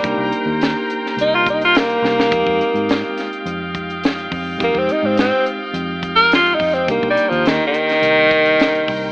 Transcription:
<<
  \new Staff \with { instrumentName = "Horn section" } { \time 4/4 \key c \minor \tempo 4 = 105 <bes' c'' g'' bes''>1 | <f' ees'' f''>1~ | <f' ees'' f''>1 | <bes' c'' bes''>1 | }
  \new Staff \with { instrumentName = "Tine electric piano" } { \time 4/4 \key c \minor <bes d' ees' g'>2.~ <bes d' ees' g'>8 <bes d' ees' g'>8 | <aes c' ees' g'>1 | <aes c' ees' g'>1 | <bes d' ees' g'>1 | }
  \new Staff \with { instrumentName = "Tenor saxophone" } { \time 4/4 \key c \minor g4 r4 ees'16 f'16 ees'16 f'16 bes4~ | bes2 r2 | bes16 c'16 ees'16 c'16 c'8 r8 \tuplet 3/2 { r4 bes'8 f'8 ees'8 c'8 } | \tuplet 3/2 { bes8 g8 f8 ees8 ees4~ } ees2 | }
  \new Staff \with { instrumentName = "Fingered electric bass" } { \clef bass \time 4/4 \key c \minor c,16 c,16 r16 ees,8 r8. c,4. c,8 | f,16 f,16 r16 aes,8 r8. f,4. f,8 | f,16 f,16 r16 aes,8 r8. f,4. f,8 | c,16 c,16 r16 ees,8 r8. c,4. c,8 | }
  \new DrumStaff \with { instrumentName = "Drums" } \drummode { \time 4/4 <hh bd>8 hh8 <hh sn>8 hh16 sn16 hh8 <hh bd>16 hh16 <hh sn>16 hh16 sn16 sn16 | <hh bd>16 bd16 hh16 hh16 <hh sn>8 <hh sn>16 hh16 hh8 <hh bd>16 hh16 <hh sn>16 hh16 <hho bd>8 | <hh bd>16 bd16 hh8 <hh sn>8 hh8 hh8 <hh bd>16 hh16 <hh sn>16 hh16 <hho bd>16 hh16 | <hh bd>16 bd16 hh16 hh16 <hh sn>8 hh16 <hh sn>16 hh8 <hh bd>16 hh16 <hh sn>16 hh16 <hho bd>8 | }
>>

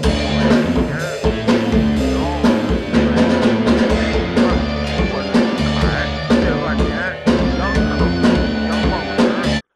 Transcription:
<<
  \new Staff \with { instrumentName = "Lead electric guitar" } { \time 4/4 \key g \major \tempo 4 = 124 r1 | r1 | r4 d''16 f''16 d''16 d''16 f''16 d''16 d''16 f''16 d''8 d''8~ | d''2~ d''8 r8 c''16 d''16 f''16 a''16 |
fis''2. r8 b''16 a''16 | }
  \new Staff \with { instrumentName = "Distorted electric guitar" } { \time 4/4 \key g \major <d a d'>8 <d a>8 r16 <f c'>16 r4 <a e' a'>4 <d a d'>8 | <c g c'>8 <d a d'>8 <gis ees' gis'>8 <g d' g'>8 <d a d'>8 <f c' f'>8 <a e' a'>8 <d a>16 <g d'>16 | <d a d'>8 <f c' f'>8. <d a d'>4 <g d' g'>4~ <g d' g'>16 <d a>8 | r16 <d a>8 r16 <d a>16 <d' a' d''>8 <d a>16 <d a>16 r8. <d a>16 <c g c'>8. |
<d a d'>8 <f c' f'>8. <d a d'>4 <g d' g'>4~ <g d' g'>16 <d a>8 | }
  \new Staff \with { instrumentName = "Picked electric bass" } { \clef bass \time 4/4 \key g \major d,8 d,8 r16 f,16 r4 a,4 d,8 | c,8 d,8 gis,8 g,8 d,8 f,8 a,8 d,16 g,16 | d,8 f,8. d,4 g,4~ g,16 d,8 | r16 d,8 r16 d,16 d8 d,16 d,16 r8. d,16 c,8. |
d,8 f,8. d,4 g,4~ g,16 d,8 | }
  \new DrumStaff \with { instrumentName = "Drums" } \drummode { \time 4/4 <cymc bd>8. sn16 <hho sn>8 bd8 hho8 bd8 <hho sn>8 bd8 | hho4 <hho sn>8 bd8 sn8 sn16 sn16 sn8 sn16 sn16 | <cymc bd>8 bd8 <cymc sn>16 bd8. cymc16 bd8. <cymc sn>8 cymc8 | <cymc bd>4 <cymc sn>16 bd8. <cymc bd>4 <cymc sn>16 bd8. |
<cymc bd>8 bd8 <cymc sn>16 bd8. cymc16 bd8. <cymc sn>8 cymc8 | }
>>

